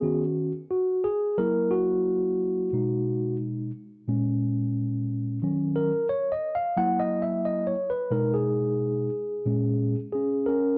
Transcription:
0.00 0.51 D#3 medium
0.00 0.23 B3 medium
0.00 0.51 C#4 soft
0.00 0.51 F#4 medium
0.00 0.23 G#4 medium
0.71 1.05 F#4 medium
1.04 1.39 G#4 loud
1.38 2.69 F#3 medium
1.38 2.69 A#3 medium
1.38 2.69 E4 medium
1.38 1.73 A#4 loud
1.71 3.36 F#4 medium
2.73 3.70 B2 soft
2.73 3.70 G#3 soft
2.73 3.70 D#4 medium
4.08 5.38 A#2 medium
4.08 5.39 G#3 soft
4.08 5.39 C#4 medium
5.42 5.90 D#3 medium
5.42 5.91 F#3 soft
5.42 5.91 C#4 medium
5.76 6.07 A#4 medium
6.09 6.33 C#5 loud
6.32 6.55 D#5 medium
6.55 6.78 F5 loud
6.77 7.74 F#3 medium
6.77 7.74 A#3 medium
6.77 7.75 E4 medium
6.77 7.00 F#5 loud
6.99 7.23 D#5 loud
7.22 7.45 E5 medium
7.45 7.66 D#5 medium
7.67 7.90 C#5 medium
7.90 8.13 B4 medium
8.11 9.08 B2 medium
8.11 9.09 G#3 medium
8.11 9.09 D#4 medium
8.11 8.35 A#4 medium
8.34 9.99 G#4 medium
9.46 9.94 A#2 medium
9.46 9.95 G#3 medium
9.46 9.95 C#4 medium
10.13 10.46 C#4 medium
10.13 10.48 G#4 medium
10.46 10.78 C#4 medium
10.46 10.78 A#4 medium

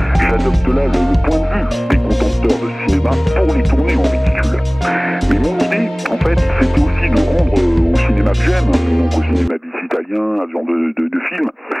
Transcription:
0.00 0.14 C2 medium
0.00 1.68 F3 medium
0.00 3.23 C4 medium
0.00 1.68 D#4 medium
0.00 0.10 A4 medium
0.00 0.14 A4 medium
0.14 1.68 F1 medium
0.14 1.64 F3 medium
0.14 1.65 C4 medium
0.14 1.66 D#4 medium
0.14 1.70 A4 medium
0.14 0.95 G5 loud
0.14 kick loud
0.14 closed hi-hat medium
0.19 1.67 A4 medium
0.39 snare medium
0.54 kick medium
0.54 closed hi-hat medium
0.93 1.29 F5 loud
0.93 snare loud
0.93 closed hi-hat medium
1.14 kick loud
1.31 1.72 D#5 loud
1.31 closed hi-hat medium
1.69 3.19 A#2 medium
1.69 3.20 A#3 medium
1.69 3.26 F4 medium
1.69 3.21 F4 medium
1.69 4.80 A#4 medium
1.69 2.11 D5 medium
1.69 closed hi-hat medium
1.74 3.22 C5 medium
1.92 kick loud
2.09 2.30 A#1 medium
2.09 2.84 C5 medium
2.09 open hi-hat medium
2.32 2.47 A#1 medium
2.32 closed hi-hat soft
2.50 snare loud
2.50 closed hi-hat medium
2.88 3.23 D#2 loud
2.88 closed hi-hat medium
3.11 snare soft
3.26 4.80 C2 loud
3.26 4.76 C3 medium
3.26 4.82 C3 medium
3.26 8.69 C4 medium
3.26 4.77 C4 medium
3.26 7.91 D#4 medium
3.26 4.07 A#4 loud
3.26 4.77 A#4 medium
3.26 kick loud
3.26 closed hi-hat medium
3.31 4.78 D#5 medium
3.49 closed hi-hat soft
3.65 kick medium
3.65 closed hi-hat medium
3.88 snare soft
4.04 4.79 D#5 loud
4.04 snare loud
4.04 closed hi-hat medium
4.27 kick loud
4.43 closed hi-hat medium
4.65 closed hi-hat soft
4.81 6.31 F3 medium
4.81 7.92 F3 medium
4.81 6.32 C4 medium
4.81 6.33 D#4 medium
4.81 7.92 A4 medium
4.81 5.53 F5 loud
4.81 closed hi-hat medium
4.86 6.34 A4 medium
5.21 5.42 F1 medium
5.21 snare soft
5.21 closed hi-hat medium
5.44 closed hi-hat soft
5.54 5.61 F5 medium
5.58 6.17 D#5 loud
5.58 snare loud
5.58 closed hi-hat medium
5.99 closed hi-hat medium
6.21 6.37 C2 medium
6.21 kick loud
6.37 7.91 F1 loud
6.37 7.87 F3 medium
6.37 7.88 C4 medium
6.37 7.89 D#4 medium
6.37 7.18 C5 loud
6.37 kick loud
6.37 closed hi-hat medium
6.42 7.90 A4 medium
6.61 snare medium
6.77 kick medium
6.77 closed hi-hat medium
7.15 7.96 D5 loud
7.15 snare loud
7.15 closed hi-hat medium
7.39 kick medium
7.56 snare medium
7.56 closed hi-hat medium
7.77 kick medium
7.94 8.69 A#1 medium
7.94 8.66 A#2 medium
7.94 9.48 A#3 medium
7.94 8.66 A#3 medium
7.94 9.48 F4 medium
7.94 8.66 F4 medium
7.94 9.07 C5 medium
7.94 8.67 C5 medium
7.94 closed hi-hat medium
8.34 open hi-hat medium
8.56 closed hi-hat soft
8.72 9.48 D#2 medium
8.72 9.44 D#3 medium
8.72 9.48 D#3 medium
8.72 9.44 A#3 medium
8.72 9.45 F4 medium
8.72 9.48 G4 medium
8.72 9.45 G4 medium
8.72 snare loud
8.72 closed hi-hat medium
9.11 closed hi-hat medium
9.35 snare soft

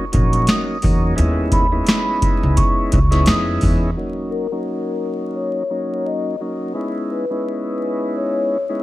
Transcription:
0.12 0.45 A#1 medium
0.12 0.78 F#3 medium
0.12 0.78 A#3 medium
0.12 0.78 C#4 medium
0.12 0.78 D#4 loud
0.12 0.45 C#6 medium
0.12 kick medium
0.12 closed hi-hat medium
0.33 closed hi-hat medium
0.47 0.80 D#6 medium
0.47 snare loud
0.47 closed hi-hat medium
0.82 1.15 E2 medium
0.82 1.15 F#3 medium
0.82 1.15 A#3 medium
0.82 1.15 C#4 medium
0.82 1.15 D#4 medium
0.82 kick medium
0.82 open hi-hat medium
1.16 1.80 D#2 loud
1.16 1.67 G#3 medium
1.16 1.67 B3 medium
1.16 1.67 C#4 medium
1.16 1.67 D#4 medium
1.16 1.67 E4 loud
1.16 closed hi-hat loud
1.52 2.53 B5 medium
1.52 kick medium
1.52 closed hi-hat medium
1.72 2.99 G#3 medium
1.72 2.99 B3 medium
1.72 2.99 C#4 medium
1.72 2.99 D#4 medium
1.72 3.00 E4 medium
1.87 snare loud
1.87 snare medium
1.87 closed hi-hat medium
2.22 kick medium
2.22 closed hi-hat medium
2.43 2.56 C#2 medium
2.57 2.89 C#6 medium
2.57 kick loud
2.57 closed hi-hat loud
2.92 3.24 C#2 medium
2.92 3.24 C#6 medium
2.92 kick medium
2.92 closed hi-hat medium
3.11 3.90 G#3 medium
3.11 3.91 B3 medium
3.11 3.91 C#4 medium
3.11 3.90 D#4 medium
3.11 3.91 E4 loud
3.11 snare soft
3.11 closed hi-hat medium
3.26 3.58 F2 loud
3.26 3.58 D#6 medium
3.26 snare loud
3.26 closed hi-hat medium
3.61 3.94 E2 medium
3.61 kick loud
3.61 open hi-hat medium
3.97 4.47 F#3 medium
3.97 4.47 A#3 medium
3.97 4.47 C#4 medium
3.97 4.48 D#4 loud
4.31 5.32 A#4 medium
4.52 5.63 F#3 medium
4.52 5.63 A#3 medium
4.52 5.63 C#4 medium
4.52 5.64 D#4 medium
5.36 5.68 C#5 medium
5.70 6.36 F#3 medium
5.70 6.36 A#3 medium
5.70 6.36 C#4 medium
5.70 6.36 D#4 loud
5.70 6.02 C#5 medium
6.06 6.38 D#5 medium
6.41 6.73 F#3 medium
6.41 6.74 A#3 medium
6.41 6.74 C#4 medium
6.41 6.73 D#4 medium
6.74 7.25 G#3 medium
6.74 7.25 B3 medium
6.74 7.26 C#4 medium
6.74 7.25 D#4 medium
6.74 7.26 E4 loud
7.11 8.12 B4 medium
7.30 8.58 G#3 medium
7.30 8.58 B3 medium
7.30 8.58 C#4 medium
7.30 8.57 D#4 medium
7.30 8.58 E4 medium
8.17 8.48 C#5 medium
8.51 8.82 C#5 medium
8.69 8.82 G#3 medium
8.69 8.82 B3 medium
8.69 8.82 C#4 medium
8.69 8.82 D#4 medium
8.69 8.82 E4 loud

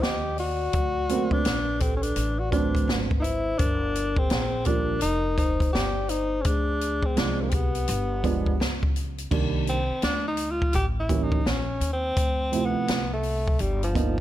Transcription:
0.01 0.71 D#2 medium
0.01 0.38 G4 loud
0.01 0.37 D#5 medium
0.01 snare loud
0.01 closed hi-hat medium
0.36 1.35 F#4 loud
0.36 1.27 D5 medium
0.36 open hi-hat soft
0.73 1.42 D2 medium
0.73 kick loud
0.73 closed hi-hat medium
1.09 1.37 F#3 medium
1.09 1.37 A3 medium
1.09 1.38 A#3 medium
1.09 1.38 C4 medium
1.09 closed hi-hat medium
1.31 1.81 D4 loud
1.31 1.77 B4 medium
1.31 kick medium
1.45 2.13 A#1 medium
1.45 snare loud
1.45 closed hi-hat medium
1.78 1.95 C4 medium
1.78 1.81 G4 medium
1.78 1.94 A4 medium
1.78 kick medium
1.78 closed hi-hat medium
1.95 2.05 C#4 medium
1.95 2.03 A4 medium
2.02 2.41 D4 medium
2.02 2.39 B4 medium
2.02 closed hi-hat medium
2.16 2.84 A1 medium
2.16 closed hi-hat medium
2.37 2.52 F#4 medium
2.37 2.51 D5 medium
2.51 3.06 F#3 medium
2.51 3.06 A3 medium
2.51 3.06 C4 medium
2.51 2.96 D4 medium
2.51 3.06 D4 medium
2.51 2.95 B4 medium
2.51 kick medium
2.51 closed hi-hat medium
2.75 kick medium
2.75 closed hi-hat medium
2.88 3.56 G#1 medium
2.88 snare medium
2.88 closed hi-hat medium
3.11 kick medium
3.18 3.23 D#4 medium
3.18 3.60 E4 loud
3.18 3.23 B4 medium
3.18 3.59 C5 medium
3.24 closed hi-hat medium
3.58 4.27 G1 loud
3.58 4.19 D4 loud
3.58 4.17 A#4 medium
3.58 kick loud
3.58 closed hi-hat medium
3.95 closed hi-hat medium
4.16 4.68 C4 loud
4.16 4.66 G#4 medium
4.16 kick medium
4.30 4.99 A#1 medium
4.30 snare loud
4.30 closed hi-hat medium
4.65 4.94 F3 medium
4.65 4.94 G3 medium
4.65 4.95 A#3 medium
4.65 5.01 D4 medium
4.65 4.95 D4 medium
4.65 5.00 A#4 medium
4.65 kick medium
4.65 closed hi-hat medium
5.01 5.70 F1 medium
5.01 5.35 D#4 loud
5.01 5.35 A#4 medium
5.01 closed hi-hat medium
5.37 5.71 D#4 medium
5.37 5.71 C5 medium
5.37 kick medium
5.37 closed hi-hat medium
5.60 kick medium
5.60 closed hi-hat medium
5.72 6.42 G1 medium
5.72 6.11 G4 medium
5.72 6.06 D5 medium
5.72 snare loud
5.72 closed hi-hat medium
6.08 6.43 D#4 medium
6.08 6.39 C5 medium
6.08 closed hi-hat medium
6.40 6.47 C#4 medium
6.40 6.44 G#4 medium
6.45 7.13 D2 loud
6.45 7.07 D4 medium
6.45 7.02 G#4 medium
6.45 kick loud
6.45 closed hi-hat medium
6.81 closed hi-hat medium
7.03 7.19 C4 medium
7.03 7.15 G#4 medium
7.03 kick medium
7.16 7.85 C2 medium
7.16 7.44 F3 medium
7.16 7.44 G#3 medium
7.16 7.45 C4 medium
7.16 7.45 D4 medium
7.16 7.43 D4 medium
7.16 7.39 G#4 medium
7.16 snare loud
7.16 closed hi-hat medium
7.39 7.51 A#3 medium
7.39 7.47 G4 medium
7.49 7.56 C4 medium
7.49 8.59 G4 medium
7.49 7.53 G#4 soft
7.49 kick medium
7.49 closed hi-hat medium
7.55 8.61 B3 medium
7.75 closed hi-hat medium
7.88 8.56 G1 loud
7.88 closed hi-hat loud
8.23 8.51 F3 medium
8.23 8.51 G#3 medium
8.23 8.52 B3 medium
8.23 8.52 D4 medium
8.23 kick medium
8.23 closed hi-hat medium
8.46 kick medium
8.60 9.28 C#2 medium
8.60 snare loud
8.60 closed hi-hat medium
8.83 kick medium
8.96 closed hi-hat medium
9.18 closed hi-hat medium
9.31 9.87 C2 medium
9.31 9.76 D#3 medium
9.31 9.76 G3 medium
9.31 9.76 A#3 medium
9.31 9.76 D4 medium
9.31 kick loud
9.31 crash medium
9.67 10.01 C4 loud
9.67 closed hi-hat medium
9.90 muted upright bass stroke soft
10.02 10.70 D2 medium
10.02 10.25 D4 loud
10.02 snare loud
10.02 closed hi-hat medium
10.28 10.52 D#4 medium
10.37 closed hi-hat medium
10.51 10.74 F4 medium
10.62 kick medium
10.73 11.42 A1 loud
10.73 10.86 G4 loud
10.73 kick medium
10.73 closed hi-hat medium
11.00 11.25 E4 medium
11.09 11.37 E3 medium
11.09 11.38 G3 medium
11.09 11.38 A#3 medium
11.09 11.38 C#4 medium
11.09 kick medium
11.09 closed hi-hat medium
11.23 11.49 D#4 medium
11.32 kick medium
11.45 11.79 A#1 medium
11.45 11.92 C#4 medium
11.45 snare medium
11.45 closed hi-hat medium
11.81 12.15 D#2 medium
11.81 closed hi-hat medium
11.93 12.67 C4 loud
12.17 12.72 D2 medium
12.17 kick loud
12.17 closed hi-hat medium
12.52 12.97 C3 medium
12.52 12.97 F3 medium
12.52 12.97 A3 medium
12.52 12.97 E4 medium
12.52 closed hi-hat medium
12.66 13.13 B3 medium
12.75 muted upright bass stroke soft
12.88 13.56 C2 medium
12.88 snare loud
12.88 closed hi-hat medium
13.13 13.62 A3 medium
13.23 open hi-hat medium
13.48 kick medium
13.59 14.21 G1 loud
13.59 13.83 G3 loud
13.59 closed hi-hat medium
13.83 14.21 F3 medium
13.83 closed hi-hat soft
13.94 14.21 F3 medium
13.94 14.21 A#3 medium
13.94 14.21 B3 medium
13.94 14.21 D#4 medium
13.94 kick medium
13.94 closed hi-hat medium

